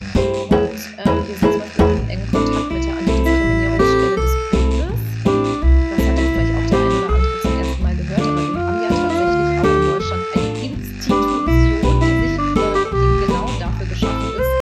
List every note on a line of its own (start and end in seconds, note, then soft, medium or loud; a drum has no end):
0.15 0.44 G2 loud
0.15 0.41 E4 medium
0.15 0.41 G4 medium
0.15 0.41 C5 medium
0.15 high conga medium
0.15 low timbale medium
0.15 short guiro medium
0.34 short guiro medium
0.51 0.65 E2 medium
0.51 0.63 E4 medium
0.51 0.63 G#4 loud
0.51 0.63 B4 medium
0.51 high conga medium
0.51 high timbale medium
0.51 long guiro medium
1.05 1.20 E2 medium
1.05 1.18 E4 medium
1.05 1.18 G#4 medium
1.05 1.18 B4 medium
1.05 high conga medium
1.05 high timbale loud
1.05 long guiro medium
1.42 1.56 E2 medium
1.42 1.55 E4 loud
1.42 1.55 G#4 medium
1.42 1.55 B4 loud
1.42 high conga medium
1.42 high timbale medium
1.42 long guiro medium
1.79 1.93 E2 medium
1.79 1.91 E4 medium
1.79 1.91 G#4 medium
1.79 1.91 B4 medium
1.79 high conga medium
1.79 high timbale medium
1.79 long guiro loud
1.97 2.56 A1 medium
1.97 high conga soft
1.97 long guiro medium
2.33 2.59 C4 medium
2.33 2.68 D4 medium
2.33 2.60 E4 medium
2.33 2.60 A4 medium
2.33 high conga medium
2.33 short guiro medium
2.52 short guiro medium
2.70 2.85 C2 medium
2.70 3.21 E4 medium
2.70 high conga soft
2.70 long guiro medium
3.07 3.36 C2 medium
3.07 3.33 C4 medium
3.07 3.33 E4 medium
3.07 3.33 A4 medium
3.07 high conga medium
3.07 short guiro medium
3.25 3.77 E4 medium
3.25 short guiro medium
3.43 4.02 A1 medium
3.43 high conga soft
3.43 long guiro medium
3.79 4.05 C4 medium
3.79 4.06 E4 medium
3.79 4.14 G4 loud
3.79 4.06 A4 medium
3.79 high conga medium
3.79 short guiro medium
3.99 short guiro medium
4.17 4.31 C2 medium
4.17 4.68 A4 medium
4.17 high conga soft
4.17 long guiro medium
4.53 4.82 C2 medium
4.53 4.78 C4 medium
4.53 4.79 E4 medium
4.53 4.79 A4 medium
4.53 high conga medium
4.53 short guiro medium
4.71 short guiro medium
4.89 5.48 A1 medium
4.89 high conga soft
4.89 long guiro medium
5.25 5.51 C4 medium
5.25 5.64 D4 medium
5.25 5.51 E4 medium
5.25 5.51 G4 medium
5.25 high conga medium
5.25 short guiro medium
5.44 short guiro medium
5.62 5.77 C2 medium
5.62 6.17 E4 medium
5.62 high conga soft
5.62 long guiro medium
5.98 6.28 C2 medium
5.98 6.24 C4 medium
5.98 6.24 E4 medium
5.98 6.25 A4 medium
5.98 high conga medium
5.98 short guiro medium
6.16 6.68 E4 medium
6.16 short guiro medium
6.35 6.94 A1 loud
6.35 high conga soft
6.35 long guiro medium
6.71 6.98 C4 medium
6.71 6.98 E4 medium
6.71 7.07 G4 medium
6.71 6.98 C5 medium
6.71 high conga medium
6.71 short guiro medium
6.90 short guiro medium
7.08 7.23 C2 medium
7.08 7.60 A4 medium
7.08 high conga soft
7.08 long guiro medium
7.44 7.74 C2 medium
7.44 7.70 C4 medium
7.44 7.71 E4 medium
7.44 7.71 A4 medium
7.44 high conga medium
7.44 short guiro medium
7.63 short guiro medium
7.81 8.40 D2 medium
7.81 high conga soft
7.81 long guiro medium
8.17 8.43 D4 medium
8.17 8.58 D4 medium
8.17 8.44 F4 medium
8.17 8.44 A4 medium
8.17 high conga medium
8.17 short guiro medium
8.37 short guiro medium
8.54 8.69 F2 medium
8.54 9.09 F4 medium
8.54 high conga soft
8.54 long guiro medium
8.90 9.20 F2 medium
8.90 9.16 D4 medium
8.90 9.16 F4 medium
8.90 9.17 B4 medium
8.90 high conga medium
8.90 short guiro medium
9.09 9.61 F4 medium
9.09 short guiro medium
9.27 9.86 D2 medium
9.27 high conga soft
9.27 long guiro medium
9.63 9.89 D4 medium
9.63 9.89 F4 medium
9.63 9.98 G4 medium
9.63 9.89 A4 medium
9.63 high conga medium
9.63 short guiro medium
9.82 short guiro medium
10.00 10.15 F2 medium
10.00 10.51 A4 medium
10.00 high conga soft
10.00 long guiro medium
10.36 10.66 A1 medium
10.36 10.62 D4 medium
10.36 10.62 F4 medium
10.36 10.62 A4 medium
10.36 high conga medium
10.36 short guiro medium
10.55 short guiro medium
10.73 11.32 G1 medium
10.73 high conga soft
10.73 long guiro medium
11.09 11.35 D4 medium
11.09 11.44 D4 medium
11.09 11.35 G4 medium
11.09 11.36 B4 medium
11.09 high conga medium
11.09 short guiro medium
11.28 short guiro medium
11.46 11.61 B1 medium
11.46 11.81 E4 medium
11.46 high conga soft
11.46 long guiro medium
11.83 12.12 B1 medium
11.83 12.08 D4 medium
11.83 12.08 G4 medium
11.83 12.09 B4 medium
11.83 high conga medium
11.83 short guiro medium
12.01 12.35 E4 medium
12.01 short guiro medium
12.19 12.77 G1 medium
12.19 high conga soft
12.19 long guiro medium
12.38 12.55 D4 medium
12.56 12.81 D4 medium
12.56 12.82 G4 medium
12.56 12.73 A4 medium
12.56 12.82 B4 medium
12.56 high conga medium
12.56 short guiro medium
12.74 12.85 G4 medium
12.74 short guiro medium
12.85 12.94 A4 medium
12.92 13.06 B1 medium
12.92 13.29 G4 medium
12.92 high conga soft
12.92 long guiro medium
13.11 13.27 F1 medium
13.28 13.45 G1 medium
13.28 13.54 D4 medium
13.28 13.54 G4 medium
13.28 13.55 B4 medium
13.28 high conga medium
13.28 short guiro medium
13.47 13.63 A1 medium
13.47 short guiro medium
13.65 14.24 A1 medium
13.65 high conga soft
13.65 long guiro medium
14.02 14.27 C4 medium
14.02 14.27 E4 medium
14.02 14.27 A4 medium
14.02 14.40 A4 medium
14.02 high conga medium
14.02 short guiro medium
14.20 short guiro medium
14.38 14.53 C2 medium
14.38 14.60 C5 medium
14.38 high conga soft
14.38 long guiro medium